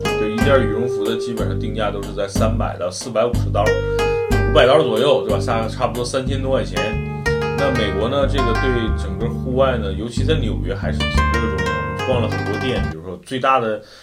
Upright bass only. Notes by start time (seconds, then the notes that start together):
Already playing: G1
0.42 G1
1.40 G1
2.36 G1
3.33 G1
4.30 G1
5.30 G1
6.27 G1
6.92 D2
7.26 D2
8.23 G1
8.87 D2
9.20 D2
10.17 G1
10.83 D2
11.14 D2
12.13 G1
12.77 D2